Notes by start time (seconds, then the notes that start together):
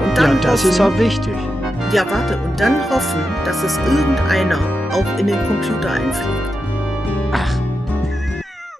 Already playing: D#3 A3 C4 D#4 G4
0.00 G3 C4 G4 A4 D#5
0.09 A1 A2 G3 C4 D#4
0.50 G1 A2 G3 C4 D#4
0.91 G#1 G#2 F#3 C4 D4
1.32 F#1 G#2 D3 F#3 G#3 C4 D4 F#4
1.61 C4 D#4 F#4 G#4 C5 F#5
1.74 A#1 G2 F3 A#3 D4 F4
1.79 D4 G4 A#4 F5
2.00 A#3 D4 F4, muted upright bass stroke
2.05 D4 G4 A#4 F5
2.14 C2 G2 F3 A#3 D4 G4
2.55 D2 G2 F3 A#3 D4 G4
2.59 A#3 D4 F4 A#4 D5 G5
2.83 A#3 D4 F4 G4 A#4 F5
2.87 D4
2.96 F2 G2 F3 A#3 D4
3.24 G3 A#3 C#4 D#4 G4 A#4 D#5
3.37 D#2 D#3 C#4 G4
3.41 C5
3.78 C#2 D#3 F3 C#4 G4 C5
4.19 F2 D#3 C#4 G4 C5
4.60 G2 D#3 C#4 G4 C5
4.89 A#3 C#4 F4 G4 A#4 C#5 G5
5.01 G#2 G3 C4 F4 F5
5.05 D#4 F4 A#4 C5
5.28 G3 C4 D#4 F4 A#4 C5 F5
5.41 D#2 G#2 G3 C4 F4
5.69 F3 A#3 C4 G4
5.82 C2 G#2 G3 C4 D#4 F4 G4 A#4 D#5
5.96 G#1
6.09 G1 G3 C4 D#4 F4 A#4 C5 F5
6.22 G1 G#2 F3 G3 A#3 C4 G4
6.26 F4
6.51 D#3 G#3 C4 D4 G4 G#4 D5
6.64 G#1 F3 G#3 D#4
6.68 G4
7.05 C2 F3 G#3 D#4 G4
7.32 E3 G#3 D4 F#4
7.46 B1 E3 G#3 D4
7.50 F#4
7.87 C#2 E3 G#3 D4 F#4
8.28 D#2 D#3 G3 D4 F4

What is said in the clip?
Und dann ja, das hoffen, ist auch wichtig. Ja, warte, und dann hoffen, dass es irgendeiner auch in den Computer einpflegt. Ach.